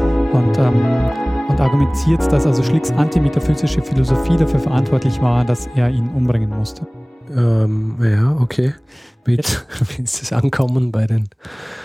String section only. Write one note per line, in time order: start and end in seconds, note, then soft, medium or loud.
0.00 2.17 C#3 medium
0.00 2.17 A3 medium
0.00 4.05 B3 medium
0.00 2.17 G#4 medium
2.20 4.07 D#3 medium
2.20 4.07 A#3 medium
2.20 4.07 F#4 medium
4.08 6.49 C#3 medium
4.08 6.49 A3 medium
4.08 8.37 B3 medium
4.08 6.49 G#4 medium
6.52 8.39 D#3 medium
6.52 8.39 A#3 medium
6.52 8.39 F#4 medium
8.41 9.75 C#3 medium
8.41 9.75 A3 medium
8.41 9.75 B3 medium
8.41 9.75 G#4 medium
9.76 10.79 E3 medium
9.76 10.79 G#3 medium
9.76 10.79 A#3 medium
9.76 10.79 F#4 medium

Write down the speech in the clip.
Und, ähm, und argumentiert, dass also Schlicks antimetaphysische Philosophie dafür verantwortlich war, dass er ihn umbringen musste. Ähm, ja, okay. Wie, ist das Ankommen bei den.